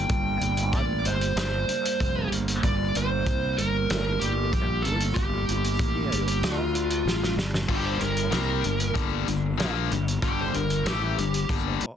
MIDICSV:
0, 0, Header, 1, 8, 480
1, 0, Start_track
1, 0, Key_signature, -2, "minor"
1, 0, Tempo, 632911
1, 84, Time_signature, 4, 2, 24, 8
1, 8995, End_track
2, 0, Start_track
2, 0, Title_t, "Lead electric guitar"
2, 0, Program_c, 0, 29
2, 0, Note_on_c, 0, 79, 103
2, 566, Note_on_c, 0, 74, 84
2, 594, Note_off_c, 0, 79, 0
2, 789, Note_off_c, 0, 74, 0
2, 804, Note_on_c, 0, 72, 77
2, 1733, Note_off_c, 0, 72, 0
2, 2005, Note_on_c, 0, 74, 122
2, 2227, Note_off_c, 0, 74, 0
2, 2253, Note_on_c, 0, 72, 104
2, 2714, Note_off_c, 0, 72, 0
2, 2717, Note_on_c, 0, 70, 96
2, 3169, Note_off_c, 0, 70, 0
2, 3182, Note_on_c, 0, 67, 86
2, 3658, Note_on_c, 0, 69, 87
2, 3687, Note_off_c, 0, 67, 0
2, 3892, Note_off_c, 0, 69, 0
2, 3896, Note_on_c, 0, 67, 91
2, 4973, Note_off_c, 0, 67, 0
2, 4973, Note_on_c, 0, 65, 91
2, 5557, Note_off_c, 0, 65, 0
2, 5837, Note_on_c, 0, 67, 96
2, 5954, Note_on_c, 0, 72, 75
2, 5955, Note_off_c, 0, 67, 0
2, 6070, Note_off_c, 0, 72, 0
2, 6073, Note_on_c, 0, 70, 76
2, 6296, Note_off_c, 0, 70, 0
2, 6305, Note_on_c, 0, 70, 81
2, 6779, Note_off_c, 0, 70, 0
2, 7761, Note_on_c, 0, 67, 96
2, 7878, Note_off_c, 0, 67, 0
2, 7893, Note_on_c, 0, 72, 87
2, 7999, Note_off_c, 0, 72, 0
2, 7999, Note_on_c, 0, 70, 87
2, 8234, Note_off_c, 0, 70, 0
2, 8245, Note_on_c, 0, 67, 88
2, 8711, Note_off_c, 0, 67, 0
2, 8995, End_track
3, 0, Start_track
3, 0, Title_t, "Clean electric guitar"
3, 0, Program_c, 1, 27
3, 0, Note_on_c, 1, 43, 79
3, 0, Note_on_c, 1, 55, 74
3, 0, Note_on_c, 1, 58, 65
3, 0, Note_on_c, 1, 62, 81
3, 77, Note_off_c, 1, 43, 0
3, 80, Note_on_c, 1, 43, 74
3, 560, Note_off_c, 1, 58, 0
3, 563, Note_on_c, 1, 58, 67
3, 799, Note_off_c, 1, 55, 0
3, 802, Note_on_c, 1, 55, 68
3, 1040, Note_off_c, 1, 62, 0
3, 1043, Note_on_c, 1, 62, 80
3, 1285, Note_off_c, 1, 58, 0
3, 1288, Note_on_c, 1, 58, 64
3, 1523, Note_off_c, 1, 55, 0
3, 1526, Note_on_c, 1, 55, 73
3, 1755, Note_off_c, 1, 58, 0
3, 1764, Note_on_c, 1, 58, 67
3, 1999, Note_off_c, 1, 43, 0
3, 2002, Note_on_c, 1, 43, 77
3, 2476, Note_off_c, 1, 58, 0
3, 2485, Note_on_c, 1, 58, 67
3, 2715, Note_off_c, 1, 55, 0
3, 2724, Note_on_c, 1, 55, 67
3, 2954, Note_off_c, 1, 62, 0
3, 2957, Note_on_c, 1, 62, 74
3, 3196, Note_off_c, 1, 58, 0
3, 3202, Note_off_c, 1, 43, 0
3, 3205, Note_on_c, 1, 58, 67
3, 3430, Note_off_c, 1, 55, 0
3, 3439, Note_on_c, 1, 55, 74
3, 3667, Note_off_c, 1, 58, 0
3, 3676, Note_on_c, 1, 58, 67
3, 3918, Note_on_c, 1, 43, 83
3, 4159, Note_off_c, 1, 62, 0
3, 4393, Note_off_c, 1, 58, 0
3, 4402, Note_on_c, 1, 58, 73
3, 4634, Note_off_c, 1, 55, 0
3, 4643, Note_on_c, 1, 55, 65
3, 4874, Note_on_c, 1, 50, 77
3, 4879, Note_off_c, 1, 43, 0
3, 4881, Note_off_c, 1, 58, 0
3, 4882, Note_off_c, 1, 55, 0
3, 5115, Note_on_c, 1, 62, 70
3, 5357, Note_off_c, 1, 50, 0
3, 5357, Note_on_c, 1, 43, 70
3, 5358, Note_off_c, 1, 62, 0
3, 5597, Note_on_c, 1, 62, 65
3, 5824, Note_off_c, 1, 43, 0
3, 5839, Note_off_c, 1, 62, 0
3, 6079, Note_on_c, 1, 55, 65
3, 6321, Note_on_c, 1, 58, 69
3, 6560, Note_on_c, 1, 67, 71
3, 6800, Note_off_c, 1, 58, 0
3, 6803, Note_on_c, 1, 58, 75
3, 7041, Note_on_c, 1, 62, 70
3, 7520, Note_off_c, 1, 67, 0
3, 7523, Note_on_c, 1, 67, 69
3, 7758, Note_on_c, 1, 43, 74
3, 8000, Note_off_c, 1, 55, 0
3, 8003, Note_on_c, 1, 55, 65
3, 8479, Note_off_c, 1, 67, 0
3, 8482, Note_on_c, 1, 67, 67
3, 8731, Note_off_c, 1, 58, 0
3, 8734, Note_on_c, 1, 58, 67
3, 8969, Note_off_c, 1, 62, 0
3, 8995, Note_off_c, 1, 43, 0
3, 8995, Note_off_c, 1, 55, 0
3, 8995, Note_off_c, 1, 58, 0
3, 8995, Note_off_c, 1, 67, 0
3, 8995, End_track
4, 0, Start_track
4, 0, Title_t, "Distorted electric guitar"
4, 0, Program_c, 2, 30
4, 5828, Note_on_c, 2, 43, 88
4, 5833, Note_on_c, 2, 50, 87
4, 5837, Note_on_c, 2, 55, 90
4, 6055, Note_off_c, 2, 43, 0
4, 6057, Note_off_c, 2, 50, 0
4, 6065, Note_on_c, 2, 43, 62
4, 6067, Note_on_c, 2, 50, 73
4, 6072, Note_off_c, 2, 55, 0
4, 6265, Note_off_c, 2, 43, 0
4, 6266, Note_off_c, 2, 50, 0
4, 6303, Note_on_c, 2, 48, 94
4, 6307, Note_on_c, 2, 55, 94
4, 6307, Note_on_c, 2, 60, 95
4, 6544, Note_off_c, 2, 48, 0
4, 6544, Note_on_c, 2, 43, 65
4, 6547, Note_off_c, 2, 55, 0
4, 6547, Note_off_c, 2, 60, 0
4, 6547, Note_on_c, 2, 50, 62
4, 6745, Note_off_c, 2, 43, 0
4, 6746, Note_off_c, 2, 50, 0
4, 6779, Note_on_c, 2, 43, 90
4, 6784, Note_on_c, 2, 50, 89
4, 6788, Note_on_c, 2, 55, 98
4, 7012, Note_off_c, 2, 43, 0
4, 7017, Note_off_c, 2, 50, 0
4, 7021, Note_on_c, 2, 43, 65
4, 7026, Note_on_c, 2, 50, 63
4, 7028, Note_off_c, 2, 55, 0
4, 7224, Note_off_c, 2, 43, 0
4, 7226, Note_off_c, 2, 50, 0
4, 7263, Note_on_c, 2, 46, 87
4, 7272, Note_on_c, 2, 53, 95
4, 7274, Note_on_c, 2, 58, 103
4, 7505, Note_off_c, 2, 46, 0
4, 7510, Note_off_c, 2, 53, 0
4, 7511, Note_off_c, 2, 58, 0
4, 7517, Note_on_c, 2, 43, 66
4, 7521, Note_on_c, 2, 50, 68
4, 7712, Note_off_c, 2, 43, 0
4, 7714, Note_off_c, 2, 50, 0
4, 7756, Note_on_c, 2, 43, 89
4, 7761, Note_on_c, 2, 55, 101
4, 7762, Note_on_c, 2, 50, 106
4, 7989, Note_off_c, 2, 43, 0
4, 7995, Note_off_c, 2, 50, 0
4, 7995, Note_off_c, 2, 55, 0
4, 7998, Note_on_c, 2, 43, 68
4, 8003, Note_on_c, 2, 50, 68
4, 8193, Note_off_c, 2, 43, 0
4, 8195, Note_off_c, 2, 50, 0
4, 8236, Note_on_c, 2, 45, 91
4, 8238, Note_on_c, 2, 52, 104
4, 8243, Note_on_c, 2, 57, 103
4, 8473, Note_off_c, 2, 45, 0
4, 8474, Note_off_c, 2, 52, 0
4, 8476, Note_off_c, 2, 57, 0
4, 8478, Note_on_c, 2, 43, 57
4, 8484, Note_on_c, 2, 50, 65
4, 8673, Note_off_c, 2, 43, 0
4, 8676, Note_off_c, 2, 50, 0
4, 8720, Note_on_c, 2, 43, 93
4, 8723, Note_on_c, 2, 50, 96
4, 8725, Note_on_c, 2, 55, 98
4, 8948, Note_off_c, 2, 43, 0
4, 8957, Note_off_c, 2, 50, 0
4, 8958, Note_off_c, 2, 55, 0
4, 8995, End_track
5, 0, Start_track
5, 0, Title_t, "Fingered electric bass"
5, 0, Program_c, 3, 33
5, 71, Note_on_c, 3, 31, 93
5, 300, Note_off_c, 3, 31, 0
5, 312, Note_on_c, 3, 31, 79
5, 541, Note_off_c, 3, 31, 0
5, 553, Note_on_c, 3, 33, 92
5, 781, Note_off_c, 3, 33, 0
5, 800, Note_on_c, 3, 31, 80
5, 1025, Note_off_c, 3, 31, 0
5, 1031, Note_on_c, 3, 31, 93
5, 1260, Note_off_c, 3, 31, 0
5, 1522, Note_on_c, 3, 29, 96
5, 1746, Note_off_c, 3, 29, 0
5, 1756, Note_on_c, 3, 31, 72
5, 1983, Note_off_c, 3, 31, 0
5, 1997, Note_on_c, 3, 31, 96
5, 2223, Note_off_c, 3, 31, 0
5, 2239, Note_on_c, 3, 31, 77
5, 2464, Note_off_c, 3, 31, 0
5, 2474, Note_on_c, 3, 36, 96
5, 2701, Note_off_c, 3, 36, 0
5, 2715, Note_on_c, 3, 31, 73
5, 2942, Note_off_c, 3, 31, 0
5, 2959, Note_on_c, 3, 31, 89
5, 3184, Note_off_c, 3, 31, 0
5, 3198, Note_on_c, 3, 31, 77
5, 3423, Note_off_c, 3, 31, 0
5, 3437, Note_on_c, 3, 34, 94
5, 3662, Note_off_c, 3, 34, 0
5, 3686, Note_on_c, 3, 31, 80
5, 3907, Note_off_c, 3, 31, 0
5, 3913, Note_on_c, 3, 31, 95
5, 4140, Note_off_c, 3, 31, 0
5, 4159, Note_on_c, 3, 31, 78
5, 4383, Note_off_c, 3, 31, 0
5, 4636, Note_on_c, 3, 31, 80
5, 4861, Note_off_c, 3, 31, 0
5, 4869, Note_on_c, 3, 38, 89
5, 5324, Note_off_c, 3, 38, 0
5, 5350, Note_on_c, 3, 33, 102
5, 5578, Note_off_c, 3, 33, 0
5, 5590, Note_on_c, 3, 31, 87
5, 5818, Note_off_c, 3, 31, 0
5, 5832, Note_on_c, 3, 31, 86
5, 6059, Note_off_c, 3, 31, 0
5, 6072, Note_on_c, 3, 31, 75
5, 6300, Note_off_c, 3, 31, 0
5, 6312, Note_on_c, 3, 36, 88
5, 6540, Note_off_c, 3, 36, 0
5, 6553, Note_on_c, 3, 31, 73
5, 6780, Note_off_c, 3, 31, 0
5, 6788, Note_on_c, 3, 31, 87
5, 7018, Note_off_c, 3, 31, 0
5, 7034, Note_on_c, 3, 31, 76
5, 7261, Note_off_c, 3, 31, 0
5, 7281, Note_on_c, 3, 34, 90
5, 7505, Note_off_c, 3, 34, 0
5, 7512, Note_on_c, 3, 31, 70
5, 7740, Note_off_c, 3, 31, 0
5, 7753, Note_on_c, 3, 31, 88
5, 7981, Note_off_c, 3, 31, 0
5, 7997, Note_on_c, 3, 31, 83
5, 8223, Note_off_c, 3, 31, 0
5, 8233, Note_on_c, 3, 33, 96
5, 8461, Note_off_c, 3, 33, 0
5, 8483, Note_on_c, 3, 31, 75
5, 8707, Note_off_c, 3, 31, 0
5, 8717, Note_on_c, 3, 31, 96
5, 8944, Note_off_c, 3, 31, 0
5, 8995, End_track
6, 0, Start_track
6, 0, Title_t, "Muted distorted electric guitar strokes"
6, 8957, Note_on_c, 9, 29, 56
6, 8995, Note_off_c, 9, 29, 0
6, 8995, End_track
7, 0, Start_track
7, 0, Title_t, "Muted fingered electric bass strokes"
7, 1278, Note_on_c, 9, 29, 40
7, 1354, Note_off_c, 9, 29, 0
7, 8965, Note_on_c, 9, 29, 42
7, 8995, Note_off_c, 9, 29, 0
7, 8995, End_track
8, 0, Start_track
8, 0, Title_t, "Drums"
8, 70, Note_on_c, 9, 42, 59
8, 74, Note_on_c, 9, 36, 98
8, 146, Note_off_c, 9, 42, 0
8, 150, Note_off_c, 9, 36, 0
8, 313, Note_on_c, 9, 42, 58
8, 389, Note_off_c, 9, 42, 0
8, 433, Note_on_c, 9, 42, 63
8, 509, Note_off_c, 9, 42, 0
8, 553, Note_on_c, 9, 36, 108
8, 553, Note_on_c, 9, 42, 64
8, 629, Note_off_c, 9, 36, 0
8, 629, Note_off_c, 9, 42, 0
8, 797, Note_on_c, 9, 42, 69
8, 873, Note_off_c, 9, 42, 0
8, 919, Note_on_c, 9, 42, 71
8, 995, Note_off_c, 9, 42, 0
8, 1037, Note_on_c, 9, 42, 74
8, 1043, Note_on_c, 9, 38, 116
8, 1113, Note_off_c, 9, 42, 0
8, 1119, Note_off_c, 9, 38, 0
8, 1279, Note_on_c, 9, 42, 66
8, 1355, Note_off_c, 9, 42, 0
8, 1405, Note_on_c, 9, 42, 77
8, 1481, Note_off_c, 9, 42, 0
8, 1520, Note_on_c, 9, 36, 100
8, 1526, Note_on_c, 9, 42, 74
8, 1596, Note_off_c, 9, 36, 0
8, 1602, Note_off_c, 9, 42, 0
8, 1760, Note_on_c, 9, 42, 72
8, 1836, Note_off_c, 9, 42, 0
8, 1880, Note_on_c, 9, 42, 76
8, 1956, Note_off_c, 9, 42, 0
8, 1997, Note_on_c, 9, 36, 97
8, 1999, Note_on_c, 9, 42, 66
8, 2073, Note_off_c, 9, 36, 0
8, 2075, Note_off_c, 9, 42, 0
8, 2238, Note_on_c, 9, 42, 66
8, 2314, Note_off_c, 9, 42, 0
8, 2476, Note_on_c, 9, 36, 101
8, 2477, Note_on_c, 9, 42, 65
8, 2552, Note_off_c, 9, 36, 0
8, 2552, Note_off_c, 9, 42, 0
8, 2717, Note_on_c, 9, 42, 69
8, 2793, Note_off_c, 9, 42, 0
8, 2956, Note_on_c, 9, 42, 63
8, 2962, Note_on_c, 9, 38, 119
8, 3032, Note_off_c, 9, 42, 0
8, 3038, Note_off_c, 9, 38, 0
8, 3195, Note_on_c, 9, 42, 64
8, 3271, Note_off_c, 9, 42, 0
8, 3434, Note_on_c, 9, 36, 102
8, 3436, Note_on_c, 9, 42, 64
8, 3510, Note_off_c, 9, 36, 0
8, 3512, Note_off_c, 9, 42, 0
8, 3676, Note_on_c, 9, 42, 62
8, 3752, Note_off_c, 9, 42, 0
8, 3795, Note_on_c, 9, 42, 69
8, 3870, Note_off_c, 9, 42, 0
8, 3915, Note_on_c, 9, 36, 99
8, 3920, Note_on_c, 9, 42, 57
8, 3991, Note_off_c, 9, 36, 0
8, 3996, Note_off_c, 9, 42, 0
8, 4160, Note_on_c, 9, 42, 62
8, 4236, Note_off_c, 9, 42, 0
8, 4280, Note_on_c, 9, 42, 63
8, 4356, Note_off_c, 9, 42, 0
8, 4394, Note_on_c, 9, 36, 105
8, 4401, Note_on_c, 9, 42, 63
8, 4470, Note_off_c, 9, 36, 0
8, 4477, Note_off_c, 9, 42, 0
8, 4642, Note_on_c, 9, 42, 67
8, 4718, Note_off_c, 9, 42, 0
8, 4759, Note_on_c, 9, 42, 66
8, 4835, Note_off_c, 9, 42, 0
8, 4876, Note_on_c, 9, 42, 72
8, 4882, Note_on_c, 9, 38, 114
8, 4952, Note_off_c, 9, 42, 0
8, 4958, Note_off_c, 9, 38, 0
8, 5119, Note_on_c, 9, 42, 60
8, 5195, Note_off_c, 9, 42, 0
8, 5235, Note_on_c, 9, 42, 70
8, 5311, Note_off_c, 9, 42, 0
8, 5366, Note_on_c, 9, 38, 61
8, 5442, Note_off_c, 9, 38, 0
8, 5487, Note_on_c, 9, 38, 65
8, 5563, Note_off_c, 9, 38, 0
8, 5602, Note_on_c, 9, 38, 88
8, 5678, Note_off_c, 9, 38, 0
8, 5721, Note_on_c, 9, 38, 90
8, 5797, Note_off_c, 9, 38, 0
8, 5829, Note_on_c, 9, 36, 95
8, 5831, Note_on_c, 9, 49, 98
8, 5905, Note_off_c, 9, 36, 0
8, 5906, Note_off_c, 9, 49, 0
8, 6071, Note_on_c, 9, 42, 59
8, 6147, Note_off_c, 9, 42, 0
8, 6193, Note_on_c, 9, 42, 65
8, 6269, Note_off_c, 9, 42, 0
8, 6308, Note_on_c, 9, 42, 63
8, 6314, Note_on_c, 9, 38, 97
8, 6384, Note_off_c, 9, 42, 0
8, 6390, Note_off_c, 9, 38, 0
8, 6552, Note_on_c, 9, 42, 64
8, 6628, Note_off_c, 9, 42, 0
8, 6672, Note_on_c, 9, 42, 67
8, 6748, Note_off_c, 9, 42, 0
8, 6791, Note_on_c, 9, 36, 109
8, 6797, Note_on_c, 9, 42, 67
8, 6867, Note_off_c, 9, 36, 0
8, 6873, Note_off_c, 9, 42, 0
8, 7036, Note_on_c, 9, 42, 65
8, 7112, Note_off_c, 9, 42, 0
8, 7277, Note_on_c, 9, 42, 67
8, 7283, Note_on_c, 9, 38, 107
8, 7353, Note_off_c, 9, 42, 0
8, 7359, Note_off_c, 9, 38, 0
8, 7519, Note_on_c, 9, 42, 65
8, 7595, Note_off_c, 9, 42, 0
8, 7644, Note_on_c, 9, 42, 66
8, 7720, Note_off_c, 9, 42, 0
8, 7754, Note_on_c, 9, 36, 96
8, 7759, Note_on_c, 9, 42, 61
8, 7829, Note_off_c, 9, 36, 0
8, 7835, Note_off_c, 9, 42, 0
8, 7995, Note_on_c, 9, 42, 58
8, 8071, Note_off_c, 9, 42, 0
8, 8115, Note_on_c, 9, 42, 63
8, 8191, Note_off_c, 9, 42, 0
8, 8235, Note_on_c, 9, 42, 67
8, 8241, Note_on_c, 9, 38, 108
8, 8311, Note_off_c, 9, 42, 0
8, 8317, Note_off_c, 9, 38, 0
8, 8482, Note_on_c, 9, 42, 64
8, 8558, Note_off_c, 9, 42, 0
8, 8599, Note_on_c, 9, 42, 66
8, 8675, Note_off_c, 9, 42, 0
8, 8716, Note_on_c, 9, 36, 114
8, 8721, Note_on_c, 9, 42, 66
8, 8792, Note_off_c, 9, 36, 0
8, 8797, Note_off_c, 9, 42, 0
8, 8954, Note_on_c, 9, 42, 68
8, 8995, Note_off_c, 9, 42, 0
8, 8995, End_track
0, 0, End_of_file